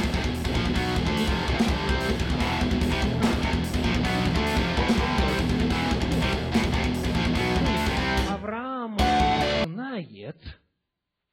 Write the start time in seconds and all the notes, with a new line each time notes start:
0.04 E1 E2 B2, kick
0.14 F1 F2 C3, kick
0.24 E1 E2 B2, kick
0.35 open hi-hat
0.45 E1 E2 B2, kick
0.54 A#1 A#2 F3, kick
0.65 E1 E2 B2, kick
0.74 B1 B2 F#3 B3, kick, open hi-hat
0.96 E1 E2 B2, kick
1.05 D2 D3 A3 D4, kick
1.17 open hi-hat
1.25 F1 F2 C3 F3, kick
1.47 E1 E2 B2, kick
1.58 muted distorted electric guitar stroke, muted fingered electric bass stroke, snare, open hi-hat
1.68 G1 G2 D3 G3, kick
1.89 C2 C3 G3 C4, kick
2.00 open hi-hat
2.10 E1 E2 B2, kick
2.19 E1 E2 B2, kick
2.30 E1 E2 B2, kick
2.40 E1 E2 B2 E3, kick, open hi-hat
2.61 E1 E2 B2, kick
2.71 E1 E2 B2, kick
2.81 E1 E2 B2, kick, open hi-hat
2.91 C2 C3 G3, kick
3.02 E1 E2 B2, kick
3.22 E1 E2 B2, snare, open hi-hat
3.32 E1 E2 B2, kick
3.42 F1 F2 C3, kick
3.53 E1 E2 B2, kick
3.64 open hi-hat
3.73 E1 E2 B2, kick
3.83 A#1 A#2 F3, kick
3.94 E1 E2 B2, kick
4.04 B1 B2 F#3 B3, kick, open hi-hat
4.25 E1 E2 B2, kick
4.35 D2 D3 A3 D4, kick
4.47 open hi-hat
4.55 F1 F2 C3 F3, kick
4.76 E1 E2 B2, kick
4.87 muted fingered electric bass stroke, muted distorted electric guitar stroke, snare, open hi-hat
4.97 G1 G2 D3 G3, kick
5.18 C2 C3 G3 C4, kick
5.28 open hi-hat
5.38 E1 E2 B2, kick
5.49 E1 E2 B2, kick
5.60 E1 E2 B2, kick
5.70 E1 E2 B2 E3, kick, open hi-hat
5.91 E1 E2 B2, kick
6.01 E1 E2 B2, kick
6.11 E1 E2 B2, kick, open hi-hat
6.22 C2 C3 G3, kick
6.33 E1 E2 B2, kick
6.52 E1 E2 B2, snare, open hi-hat
6.62 E1 E2 B2, kick
6.73 F1 F2 C3, kick
6.77 C3
6.83 E1 E2 B2, kick
6.94 open hi-hat
7.04 E1 E2 B2, kick
7.15 A#1 A#2 F3, kick
7.25 E1 E2 B2, kick
7.35 B1 B2 F#3 B3, kick, open hi-hat
7.55 E1 E2 B2, kick
7.65 D2 D3 A3 D4, kick
7.77 open hi-hat
7.86 F1 F2 C3, kick
7.96 C2 C3 G3 C4, kick
8.17 kick, crash
8.99 D2 D3 F#3 A3 F#5, kick, crash
9.03 D3 A3 D4
9.15 D3 A3
9.20 A1 D3 A3, kick
9.30 D3 A3
9.39 D2 D3 A3 D5, crash
9.46 D3 A3
9.53 D3 A3
9.61 D2